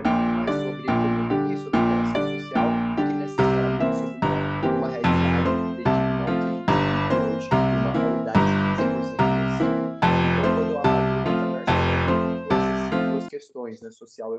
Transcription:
X:1
M:2/4
L:1/8
Q:1/4=72
K:F
V:1 name="Grand piano"
[B,,,B,,g] [D,G,Dd] [B,,,B,,g] [D,G,DG] | [B,,,B,,g] [D,G,Dd] [B,,,B,,g] [D,G,DG] | [C,,C,b] [E,B,Ce] [G,,,G,,b] [E,B,CG] | [F,,,F,,a] [F,A,Cc] [C,,C,a] [F,A,CF] |
[G,,,G,,b] [E,B,Cc] [C,,C,b] [E,B,CE] | [G,,,G,,b] [E,B,Cc] [C,,C,b] [E,B,CE] | [F,,,F,,a] [F,A,Cc] [C,,C,a] [F,A,CF] | [F,,,F,,a] [F,A,Cc] [C,,C,a] [F,A,CF] |]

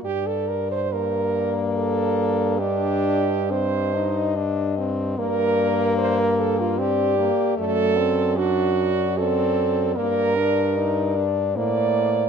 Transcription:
X:1
M:3/4
L:1/16
Q:1/4=74
K:Gm
V:1 name="French horn"
d4 d8 | e4 e8 | d6 z2 d4 | d4 d4 d4 |
d2 d6 c4 |]
V:2 name="French horn"
G A B c B4 A4 | G4 c4 z4 | B4 c B A F G4 | A4 ^F4 A4 |
B6- B z d4 |]
V:3 name="French horn"
z4 B,8 | D4 C2 E2 D2 C2 | B,8 C2 B,2 | A,2 C2 D2 z2 C4 |
B,2 D2 E2 D2 B,4 |]
V:4 name="French horn" clef=bass
G,,12- | G,,12 | G,,8- G,,2 z2 | ^F,,12 |
G,,8 A,,4 |]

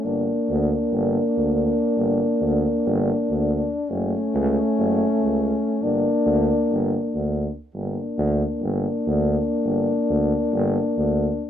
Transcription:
X:1
M:9/8
L:1/8
Q:3/8=94
K:none
V:1 name="Euphonium"
D8- D- | D8- D | ^C8- C | D8 z |
D8- D- | D8- D |]
V:2 name="Euphonium"
_B,8- B,- | _B,8- B, | A,8- A, | _B,8 z |
_B,8- B,- | _B,8- B, |]
V:3 name="Tuba" clef=bass
G,,,2 D,,2 G,,,2 D,,3 | G,,,2 D,,2 G,,,2 D,,3 | ^F,,,2 ^C,,2 F,,,2 C,,3 | G,,,2 D,,2 G,,,2 D,,3 |
G,,,2 D,,2 G,,,2 D,,3 | G,,,2 D,,2 G,,,2 D,,3 |]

